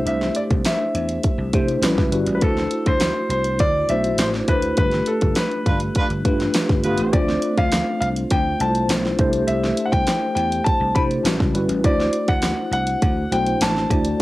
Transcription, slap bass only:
0.05 0.28 C2 medium
0.50 0.61 C2 medium
0.94 1.17 E2 medium
1.38 1.49 C2 medium
1.53 1.76 C3 medium
1.82 1.93 A1 medium
1.98 2.09 C#2 medium
2.11 2.23 G1 medium
2.27 2.38 A1 medium
2.42 2.64 D2 medium
2.86 3.09 D2 medium
3.29 3.60 C2 medium
3.60 3.82 D2 medium
3.89 4.12 B1 medium
4.18 4.41 A1 medium
4.48 4.70 D2 medium
4.78 5.00 G1 loud
5.22 5.33 G1 medium
5.66 5.88 G1 medium
6.10 6.21 G1 medium
6.25 6.47 G2 medium
6.69 6.80 G1 medium
6.83 6.95 G1 medium
6.98 7.09 A1 medium
7.13 7.35 D2 medium
7.58 7.80 D2 medium
8.01 8.23 C2 medium
8.31 8.53 D2 medium
8.60 8.82 C2 medium
8.88 9.11 B1 medium
9.19 9.41 C2 medium
9.48 9.70 C2 loud
9.92 10.04 C2 medium
10.36 10.59 E2 medium
10.80 10.92 C2 medium
10.96 11.18 C3 medium
11.24 11.36 A1 medium
11.40 11.51 C#2 medium
11.54 11.65 G1 medium
11.69 11.80 A1 medium
11.84 12.07 D2 loud
12.28 12.51 D2 loud
12.71 12.94 C2 medium
13.02 13.24 D2 medium
13.31 13.54 B1 medium
13.61 13.83 A1 medium
13.90 14.13 D2 medium

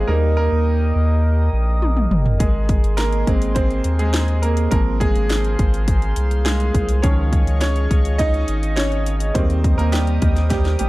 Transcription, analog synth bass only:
0.09 0.49 D#2 loud
0.52 0.92 D#2 medium
0.96 1.50 D#2 loud
1.53 2.07 A#1 medium
2.11 2.38 G1 loud
2.40 2.81 G#1 loud
2.84 3.24 G#1 loud
3.27 3.81 G#1 medium
3.85 4.68 D#2 medium
4.72 5.12 G#1 loud
5.16 5.56 G#1 medium
5.59 6.13 G#1 loud
6.17 6.71 C2 medium
6.75 7.02 C2 medium
7.04 7.44 C#2 medium
7.47 7.87 C#2 medium
7.91 8.45 C#2 medium
8.49 9.31 G#1 medium
9.35 9.76 D#2 medium
9.79 10.19 D#2 medium
10.22 10.76 D#2 loud
10.81 10.89 A#1 medium

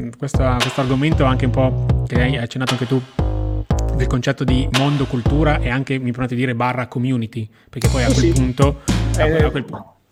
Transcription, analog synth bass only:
0.34 0.55 G1 medium
0.86 0.97 A1 soft
1.12 1.65 A1 medium
1.64 2.06 B1 loud
2.16 2.36 D2 medium
3.19 3.61 G#1 medium
3.71 4.13 A1 loud
4.48 4.69 G1 medium
5.00 5.10 A1 medium
5.26 5.68 A1 medium
7.84 8.47 B1 loud
8.62 8.72 A1 medium
8.88 9.30 A1 medium

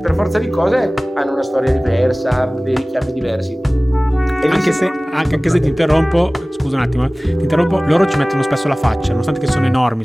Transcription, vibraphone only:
0.07 0.43 D4 medium
0.07 0.44 F#4 medium
0.07 0.45 G4 medium
0.13 0.46 B4 medium
0.51 0.71 D4 medium
0.51 0.72 F#4 medium
0.51 0.73 G4 medium
0.57 0.74 D5 medium
0.73 1.84 D4 medium
0.73 0.95 F#4 medium
0.73 0.96 G4 medium
0.79 0.97 B4 medium
0.98 1.40 B4 medium
0.98 1.40 G5 medium
1.43 1.67 F#5 medium
1.68 2.10 G4 medium
1.68 2.10 E5 medium
1.84 3.29 C#4 medium
1.84 3.30 E4 medium
1.88 3.32 F#4 medium
1.88 3.32 B4 medium
3.63 4.00 C#4 medium
3.63 4.01 D4 medium
3.63 4.01 F#4 medium
3.69 4.02 A4 medium
4.08 4.28 C#4 medium
4.08 4.29 D4 medium
4.08 4.30 F#4 medium
4.13 4.31 A4 medium
4.34 5.43 C#4 medium
4.34 5.44 D4 medium
4.34 5.45 F#4 medium
4.40 5.46 A4 loud
5.44 6.89 D#4 medium
5.44 6.90 F#4 medium
5.44 6.91 G4 medium
5.50 5.54 G#4 medium
5.56 6.95 A4 medium
7.21 7.58 D4 medium
7.21 7.58 F#4 medium
7.21 7.60 G4 medium
7.27 7.60 B4 medium
7.65 7.86 D4 medium
7.65 7.87 F#4 medium
7.69 7.88 G4 medium
7.69 7.89 D5 medium
7.91 9.01 D4 medium
7.91 9.03 G4 medium
7.91 8.84 F#5 medium
7.96 8.14 B4 medium
8.16 8.57 B5 medium
8.59 8.83 B4 medium
8.59 8.83 G5 medium
8.85 9.27 F#5 medium
9.00 9.75 C#4 medium
9.00 9.75 E4 medium
9.00 9.75 F#4 medium
9.05 9.75 B4 medium

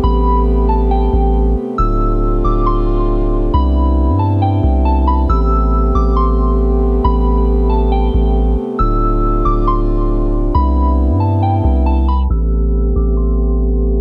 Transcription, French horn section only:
0.00 8.75 C3 medium
0.00 3.50 A3 medium
0.00 1.75 B3 medium
0.00 1.75 G4 medium
1.79 5.26 D4 medium
1.79 3.52 F4 medium
3.54 5.27 B3 medium
3.54 5.27 E4 medium
5.29 10.51 A3 medium
5.29 8.76 B3 medium
5.29 8.76 G4 medium
8.79 12.13 C3 medium
8.79 12.13 D4 medium
8.79 10.53 F4 medium
10.55 12.13 B3 medium
10.55 12.13 E4 medium
12.30 14.00 C3 medium
12.30 14.00 A3 medium
12.30 14.00 B3 medium
12.30 14.00 G4 medium

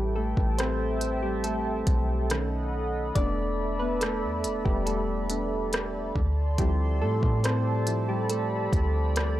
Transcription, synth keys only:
0.00 2.26 E3 medium
0.00 0.14 G3 medium
0.00 0.13 G4 medium
0.00 2.27 B4 medium
0.16 0.32 A3 medium
0.16 0.30 A4 medium
0.58 1.20 C4 medium
0.58 1.19 C5 loud
1.22 1.44 G3 medium
1.22 1.45 G4 medium
1.44 2.30 A3 medium
1.44 2.69 A4 medium
2.31 3.12 D#3 medium
2.31 3.12 A3 soft
2.31 3.13 C#4 medium
3.15 4.02 A3 medium
3.15 3.80 B3 medium
3.15 3.77 D4 medium
3.15 3.82 D5 loud
3.79 4.01 B3 medium
3.79 4.02 B4 medium
4.01 4.63 A3 medium
4.01 4.61 A4 medium
4.65 4.86 G3 medium
4.65 4.85 G4 medium
4.86 5.29 A3 medium
4.86 6.11 A4 medium
5.30 5.69 A3 soft
5.30 5.69 B3 soft
5.30 5.69 D4 soft
6.58 7.86 F3 medium
6.58 6.99 G3 medium
6.58 7.45 C4 soft
6.58 7.87 E4 medium
6.58 7.02 G4 medium
7.01 7.42 A3 medium
7.01 7.41 A4 medium
7.44 7.87 C4 medium
7.44 8.10 C5 loud
7.88 8.26 F3 soft
7.88 8.26 C4 soft
7.88 8.27 E4 medium
8.09 8.20 G3 medium
8.09 8.18 G4 medium
8.30 9.40 A3 medium
8.30 9.40 A4 medium

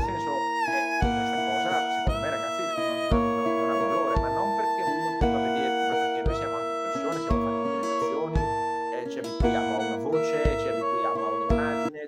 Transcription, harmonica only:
0.00 0.67 A#5 loud
0.67 1.03 G#5 loud
1.01 2.07 F#5 loud
2.08 2.75 E5 medium
2.75 3.14 D#5 medium
3.12 4.17 C#5 medium
4.16 5.21 A5 loud
5.22 6.22 F#5 loud
6.28 7.32 E5 medium
7.31 8.19 C#5 medium
8.36 9.02 A5 medium
9.43 9.74 F#5 medium
9.79 9.94 F#5 medium
10.12 10.84 E5 medium
10.83 11.16 C#5 medium
11.16 11.52 C#5 medium
11.50 11.89 E5 loud

